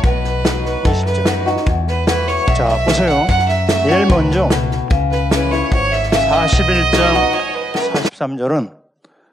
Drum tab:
HH |----p-------p---|----p-------p---|----p-------p---|----p-------p---|
SD |o-o-o-o-o-o-o-oo|o-o-o-o-o-o-o-o-|ooo-o-o-o-o-o-o-|o-o-o-o-o-ooo-o-|
BD |o-------o-------|o-------o-------|o-------o-------|o-------o-------|

HH |----p-----------|
SD |o-o-o-o-----o-oo|
BD |o---------------|